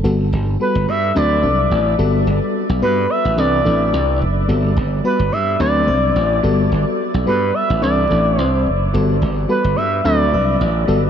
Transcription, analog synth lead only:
0.61 B4
0.89 E5
1.17 D5
2.82 B4
3.10 E5
3.38 D5
5.05 B4
5.32 E5
5.60 D5
7.27 B4
7.54 E5
7.82 D5
8.39 C5
9.49 B4
9.76 E5
10.04 D5

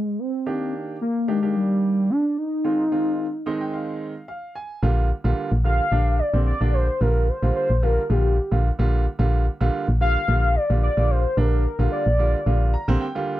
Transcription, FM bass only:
4.83 A#1
5.25 A#1
5.52 A#1
5.92 A#1
6.34 A#1
6.61 A#1
7.01 A#1
7.43 A#1
7.70 A#1
8.10 A#1
8.52 A#1
8.79 A#1
9.19 A#1
9.61 A#1
9.88 A#1
10.28 A#1
10.70 A#1
10.97 A#1
11.37 A#1
11.79 A#1
12.06 A#1
12.46 A#1
12.88 A#1

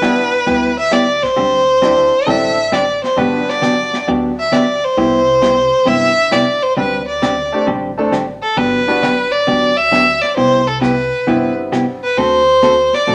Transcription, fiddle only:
Already playing: B4
0.79 E5
0.93 D5
1.23 C5
2.28 E5
2.73 D5
3.04 C5
3.19 B4
3.49 D5
4.40 E5
4.53 D5
4.84 C5
5.88 E5
6.32 D5
6.63 C5
6.77 B4
7.08 D5
8.43 A4
8.57 B4
9.32 D5
9.77 E5
10.22 D5
10.36 C5
10.67 A4
10.82 B4
12.04 B4
12.18 C5
12.94 D5

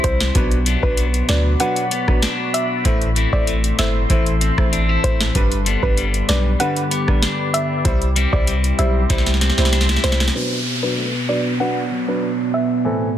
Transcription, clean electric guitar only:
Already playing: G3 C4 E4
0.35 B2
0.66 F#3 B3 D4
0.98 F#3
1.60 F#3
1.92 B3
2.23 D4
2.85 A2
3.16 A3 C4 E4
3.48 A3
4.10 E3
4.41 C4
4.72 D4
4.89 E4
5.35 G2
5.66 G3 B3 D4
5.98 G3
6.60 D3
6.91 B3
7.23 D4
8.16 G3 C4 E4
8.47 G3
9.10 G3
9.41 C4
9.73 D4
9.89 E4
10.35 B2
10.98 A3
11.14 B3
11.60 F#3 B3 D4
11.91 F#3
12.23 D4
12.54 B3
12.85 A2

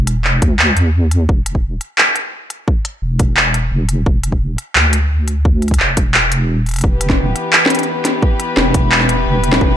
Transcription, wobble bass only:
Already playing: E1
0.42 D2
0.77 E2
1.29 E1
3.02 E1
3.71 E1
4.06 E1
4.75 D2
5.80 E1
6.84 E1
8.57 E1
9.26 E1
9.61 E1

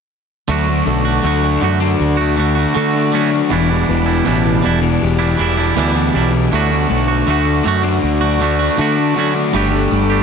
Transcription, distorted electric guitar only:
0.48 D3 A3 D4
0.67 A3 D4
0.86 D3 A3 D4
1.23 D3 A3 D4
1.43 A3 D4
1.63 muted distorted electric guitar stroke
1.80 A3 D4
2.38 D3 A3 D4
2.74 D3 A3 D4
2.93 A3 D4
3.12 D3 A3 D4
3.31 A3 D4
3.51 E2 B2 E3
3.70 B2 E3
3.89 E2 B2 E3
4.26 E2 B2 E3
4.45 B2 E3
4.64 muted distorted electric guitar stroke
4.82 B2 E3
5.38 E2 B2 E3
5.76 E2 B2 E3
5.95 B2 E3
6.14 E2 B2 E3
6.32 B2 E3
6.51 D3 A3 D4
6.71 A3 D4
6.88 D3 A3 D4
7.27 D3 A3 D4
7.45 A3 D4
7.64 muted distorted electric guitar stroke
7.83 A3 D4
8.39 D3 A3 D4
8.77 D3 A3 D4
8.96 A3 D4
9.14 D3 A3 D4
9.34 A3 D4
9.52 G2 D3 G3
9.70 D3 G3
9.88 G2 D3 G3

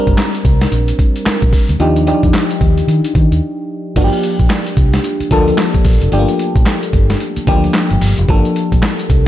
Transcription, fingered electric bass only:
0.07 G1
0.45 C2
0.72 A#1
1.26 muted fingered electric bass stroke
1.43 A#1
1.69 D2
1.80 D#2
2.23 F2
2.61 D#2
2.87 D#3
3.15 D#3
3.31 D#2
3.96 G1
4.39 A#1
4.77 C2
5.20 muted fingered electric bass stroke
5.31 D2
5.85 A#1
6.01 F1
6.12 G1
6.56 A#1
6.93 G1
7.37 muted fingered electric bass stroke
7.48 D2
7.91 G1
8.01 G1
8.18 F1
8.72 A#1
9.10 C2

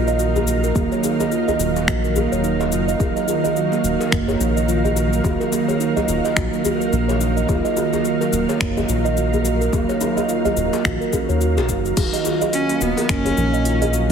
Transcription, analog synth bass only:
Already playing: A#1
0.76 D#1
1.59 D#1
1.88 A#1
2.32 D#1
2.72 F#1
3.00 D#1
3.84 D#1
4.12 F#1
4.40 A#1
5.24 D#1
6.08 D#1
6.37 A#1
6.93 A#1
7.49 D#1
8.33 D#1
8.61 F#1
8.89 A#1
9.73 D#1
10.57 D#1
10.85 A#1
11.29 D#2
11.57 A#1
11.69 F#1
11.97 D#1
12.81 D#1
13.09 F#1
13.37 A#1

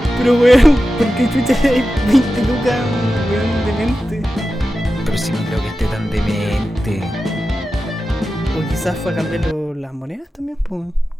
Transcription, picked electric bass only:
0.05 A#1
0.53 A#1
0.77 A#1
1.01 F2
1.25 A#1
1.49 A#1
1.97 G1
2.44 G1
2.67 G1
2.91 A1
3.15 A1
3.40 A1
3.89 A1
3.99 A1
4.24 D#2
4.35 A1
4.47 A1
4.60 C2
4.73 A1
4.85 A1
4.98 A1
5.10 A1
5.22 A1
5.34 A1
5.46 A1
5.57 F2
5.69 muted picked electric bass stroke
5.80 A1
5.94 A1
6.17 D#2
6.30 A1
6.42 A1
6.53 C2
6.65 A1
6.78 A1
6.89 A1
7.02 A1
7.14 A1
7.25 A1
7.37 A1
7.50 F2
7.63 muted picked electric bass stroke
7.74 A1
7.85 A1
8.10 D#2
8.23 A1
8.35 A1
8.47 C2
8.59 A1
8.70 A1
8.83 A1
8.95 A1
9.07 A1
9.19 A1
9.31 A1
9.43 F2

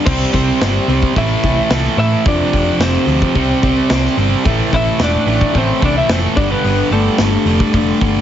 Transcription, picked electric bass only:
0.06 C2
0.34 C2
0.61 G1
0.88 C2
1.16 A1
1.43 C2
1.70 C2
1.97 A2
2.25 F1
2.53 F1
2.79 F1
3.07 D2
3.36 C2
3.63 C2
3.90 C2
4.17 G1
4.45 A1
4.73 A1
4.99 E1
5.26 A1
5.55 A1
5.82 C2
6.09 F1
6.37 G1
6.64 G1
6.91 G1
7.19 G1
7.45 F1
7.74 F1
8.01 G1

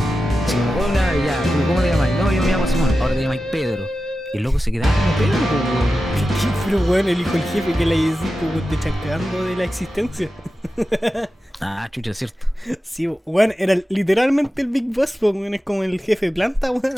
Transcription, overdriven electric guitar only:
Already playing: G2 D3 G3
0.94 C3 G3 C4
4.83 G2 D3 G3
5.17 G2 D3
5.33 A#2 F3 A#3
5.82 F2 C3 F3
6.14 G2 D3
6.30 G2 D3 G3
7.25 F3 C4 F4
7.73 G2 D3 G3
8.06 muted overdriven electric guitar stroke
8.21 F2 C3 F3
8.54 G2 D3
8.70 G2 D3 G3
9.03 G2 D3
9.19 A#2 F3 A#3
9.68 F2 C3 F3
10.00 G2 D3
10.15 G2 D3 G3
10.63 A#2 F3 A#3
11.11 G2 D3 G3
11.43 F2 C3 F3
12.09 G2 D3 G3
12.41 C3 G3 C4

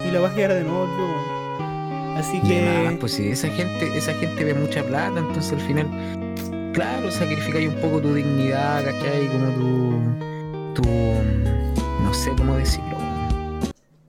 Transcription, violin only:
Already playing: D#5
0.37 C#5
0.68 B4
1.59 G4
3.46 D#5
4.37 C#5
5.00 B4
5.32 A#4
6.77 E5
6.83 D#5
7.76 C#5
8.07 D#5
10.85 C#5
11.78 B4
12.39 G#4
12.68 G4

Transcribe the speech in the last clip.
Y la weá es que ahora de nuevo volvió, weón. Así que. además, pues si esa gente, esa gente ve mucha plata, entonces al final, claro, sacrificáis un poco tu dignidad, ¿cachai? Como tu. tu. mm, no sé cómo decirlo, weón.